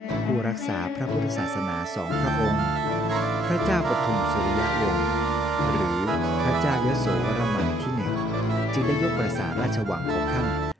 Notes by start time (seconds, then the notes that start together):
Already playing: A3
0.09 A1 A2 D3 E3 A3 D4 E4
0.61 D4
0.85 C#4
1.07 A1 A2 C#3 E3 A3 C#4 E4
1.35 A4 D5
1.84 E5
2.09 D2 D3 F3 A3 D4 E4 A4 F5
2.26 G5
2.44 A5
2.58 F5
2.75 E5
2.84 A1 A2 D3 F3 A3 D4 E5
2.88 D5 E5
3.09 E4 F4 A#4 C#5
3.15 C#5
3.21 D5
3.43 C#5
3.58 D2 D3 F3 A3 D4 E4 D5
3.84 C2 D4 F4 A#4
3.91 B1
3.96 C2
4.03 C#2
4.08 D2 D3 F3 A#3 D4 F4
4.34 F4
4.58 G4
4.81 D2 D3 F3 A#3 F4
4.85 A#3 D4 F4
5.59 D2 D3 F3 A#3 D4 F4
6.07 E2 D3 E3 G#3 B3 D4 E4 G#4 B4 E5
6.23 C#5
6.38 D5
6.53 E5
6.70 F#5
6.80 B1 B2 D3 G#3 B3 D4 E4
6.85 E4 G#5
7.05 G#4 B4 E5
7.23 D5
7.39 C#5
7.56 E2 D3 E3 G#3 B3 D4 E4 B4
7.82 G1 A4
7.88 F#1
7.94 G1
7.99 G#1 B4
8.04 A1 A2 C#3 E3 A3 C#4 E4
8.08 E4
8.16 C#5
8.31 F4 D5
8.49 E5
8.56 G4
8.68 D5
8.74 G#4
8.79 E1 E2 C#3 E3 A3 C#4 E4 A4 C#5
9.02 E5
9.16 F5
9.35 G5
9.51 F5
9.55 A1 A2 C#3 E3 A3 C#4 E4
9.68 G5
9.82 C2 F5
9.87 B1
9.94 C2
9.99 C#2
10.04 D2 D3 F3 A3 D4 E4 A4
10.09 E4 E5
10.27 G5
10.43 F5
10.61 E5